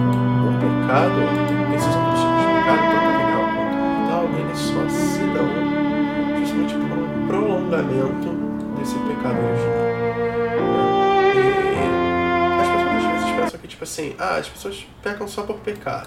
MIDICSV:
0, 0, Header, 1, 3, 480
1, 0, Start_track
1, 0, Key_signature, 2, "major"
1, 0, Tempo, 1195219
1, 1212, Tempo, 1271186
1, 1693, Time_signature, 4, 2, 24, 8
1, 2172, Tempo, 1252610
1, 3614, Key_signature, -2, "major"
1, 4092, Tempo, 1158301
1, 5303, End_track
2, 0, Start_track
2, 0, Title_t, "Cello"
2, 0, Program_c, 0, 42
2, 0, Note_on_c, 0, 59, 57
2, 247, Note_on_c, 0, 62, 65
2, 253, Note_off_c, 0, 59, 0
2, 717, Note_on_c, 0, 64, 61
2, 723, Note_off_c, 0, 62, 0
2, 1450, Note_on_c, 0, 61, 50
2, 1455, Note_off_c, 0, 64, 0
2, 1693, Note_off_c, 0, 61, 0
2, 1699, Note_on_c, 0, 62, 51
2, 3124, Note_off_c, 0, 62, 0
2, 3381, Note_on_c, 0, 59, 44
2, 3616, Note_on_c, 0, 58, 53
2, 3621, Note_off_c, 0, 59, 0
2, 4100, Note_on_c, 0, 67, 72
2, 4107, Note_off_c, 0, 58, 0
2, 4585, Note_on_c, 0, 65, 55
2, 4592, Note_off_c, 0, 67, 0
2, 5302, Note_off_c, 0, 65, 0
2, 5303, End_track
3, 0, Start_track
3, 0, Title_t, "Grand piano"
3, 0, Program_c, 1, 0
3, 0, Control_c, 1, 64, 127
3, 0, Note_on_c, 1, 35, 40
3, 0, Note_on_c, 1, 47, 31
3, 23, Note_on_c, 1, 55, 29
3, 86, Note_off_c, 1, 47, 0
3, 137, Note_on_c, 1, 47, 30
3, 205, Note_off_c, 1, 55, 0
3, 250, Note_on_c, 1, 62, 34
3, 321, Note_off_c, 1, 47, 0
3, 375, Note_on_c, 1, 55, 32
3, 438, Note_off_c, 1, 62, 0
3, 486, Note_on_c, 1, 62, 34
3, 560, Note_off_c, 1, 55, 0
3, 607, Note_on_c, 1, 55, 29
3, 676, Note_off_c, 1, 62, 0
3, 709, Note_off_c, 1, 35, 0
3, 724, Note_off_c, 1, 55, 0
3, 726, Note_on_c, 1, 33, 42
3, 728, Control_c, 1, 64, 0
3, 795, Control_c, 1, 64, 127
3, 840, Note_on_c, 1, 40, 29
3, 962, Note_on_c, 1, 55, 32
3, 1037, Note_off_c, 1, 40, 0
3, 1082, Note_on_c, 1, 57, 30
3, 1161, Note_off_c, 1, 55, 0
3, 1209, Note_on_c, 1, 61, 29
3, 1280, Note_off_c, 1, 57, 0
3, 1332, Note_on_c, 1, 57, 26
3, 1401, Note_off_c, 1, 61, 0
3, 1452, Note_on_c, 1, 61, 27
3, 1523, Note_off_c, 1, 57, 0
3, 1574, Note_on_c, 1, 57, 24
3, 1645, Note_off_c, 1, 61, 0
3, 1680, Note_off_c, 1, 33, 0
3, 1694, Note_off_c, 1, 57, 0
3, 1697, Note_on_c, 1, 38, 33
3, 1700, Control_c, 1, 64, 0
3, 1777, Control_c, 1, 64, 127
3, 1824, Note_on_c, 1, 45, 25
3, 1942, Note_on_c, 1, 54, 22
3, 2012, Note_off_c, 1, 45, 0
3, 2063, Note_on_c, 1, 57, 23
3, 2129, Note_off_c, 1, 54, 0
3, 2184, Note_on_c, 1, 62, 26
3, 2249, Note_off_c, 1, 57, 0
3, 2297, Note_on_c, 1, 57, 24
3, 2370, Note_off_c, 1, 62, 0
3, 2415, Note_on_c, 1, 62, 23
3, 2487, Note_off_c, 1, 57, 0
3, 2539, Note_on_c, 1, 57, 23
3, 2607, Note_off_c, 1, 62, 0
3, 2641, Note_off_c, 1, 38, 0
3, 2654, Note_on_c, 1, 38, 26
3, 2730, Note_off_c, 1, 57, 0
3, 2778, Note_on_c, 1, 45, 23
3, 2900, Note_on_c, 1, 54, 26
3, 2970, Note_off_c, 1, 45, 0
3, 3022, Note_on_c, 1, 57, 26
3, 3091, Note_off_c, 1, 54, 0
3, 3142, Note_on_c, 1, 62, 22
3, 3212, Note_off_c, 1, 57, 0
3, 3263, Note_on_c, 1, 57, 21
3, 3332, Note_off_c, 1, 62, 0
3, 3386, Note_on_c, 1, 62, 23
3, 3454, Note_off_c, 1, 57, 0
3, 3507, Note_on_c, 1, 57, 20
3, 3572, Note_off_c, 1, 62, 0
3, 3599, Note_off_c, 1, 38, 0
3, 3618, Note_off_c, 1, 57, 0
3, 3619, Control_c, 1, 64, 0
3, 3619, Note_on_c, 1, 34, 41
3, 3683, Control_c, 1, 64, 127
3, 4082, Note_off_c, 1, 34, 0
3, 4097, Note_on_c, 1, 53, 33
3, 4100, Note_on_c, 1, 58, 29
3, 4102, Note_on_c, 1, 62, 33
3, 4564, Note_off_c, 1, 53, 0
3, 4566, Note_off_c, 1, 58, 0
3, 4567, Note_off_c, 1, 62, 0
3, 4580, Note_on_c, 1, 41, 43
3, 4586, Control_c, 1, 64, 0
3, 4643, Control_c, 1, 64, 127
3, 5042, Note_off_c, 1, 41, 0
3, 5059, Note_on_c, 1, 53, 32
3, 5062, Note_on_c, 1, 57, 29
3, 5062, Note_on_c, 1, 63, 31
3, 5303, Note_off_c, 1, 53, 0
3, 5303, Note_off_c, 1, 57, 0
3, 5303, Note_off_c, 1, 63, 0
3, 5303, End_track
0, 0, End_of_file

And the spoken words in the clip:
o pecado, esses outros tipos de pecado, tanto venial quanto mortal, eles só se dão justamente por um prolongamento desse pecado original, né? E as pessoas às vezes pensam que, tipo assim, ah, as pessoas pecam só por pecar.